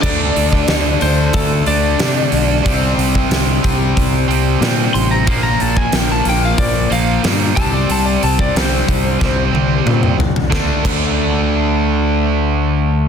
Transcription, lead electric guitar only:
\new Staff \with { instrumentName = "Lead electric guitar" } { \time 4/4 \key d \minor \tempo 4 = 92 d''4. c''8 a'8 d''4.~ | d''8 r2. c'''16 bes''16 | c'''16 bes''16 a''16 gis''16 g''16 a''16 g''16 f''16 d''8 f''8 r8 a''16 d''16 | a''16 d''16 a''16 d''16 c''2 r4 |
r1 | }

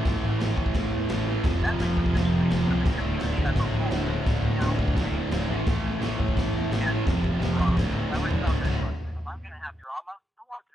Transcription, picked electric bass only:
\new Staff \with { instrumentName = "Picked electric bass" } { \clef bass \time 4/4 \key d \minor \tempo 4 = 171 a,,8 a,,8 a,,8 a,,8 a,,8 e,8 a,,4 | f,,4 f,,8 f,8 f,,4 f,,8 cis,8 | d,,8 d,,8 d,,8 d,,8 d,,8 a,,8 d,,4 | d,,4 d,,8 d,8 d,,4 d,,8 a,,8 |
a,,8 a,,8 a,,8 a,,8 a,,8 e,8 a,,4 | f,,4 f,,8 e,,8 d,,4 d,,8 d,,8 | d,,8 d,,8 r2. | }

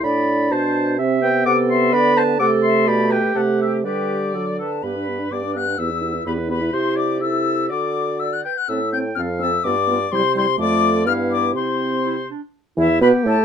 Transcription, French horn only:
\new Staff \with { instrumentName = "French horn" } { \time 2/4 \key a \minor \tempo 4 = 125 d'2 | \key g \major c'8 b4.~ | b4 a4~ | a4 a4 |
g4 fis8 r8 | b16 d'16 b16 d'16 b16 d'16 b16 d'16 | b16 e'16 b16 e'16 b16 e'16 b16 e'16 | e'4 e'4 |
fis'4. r8 | \key c \major c'8 c'8 c'8 c'8 | b8 b8 g8 g8 | a4 b4 |
c'4. r8 | r8 e8 b8 a8 | }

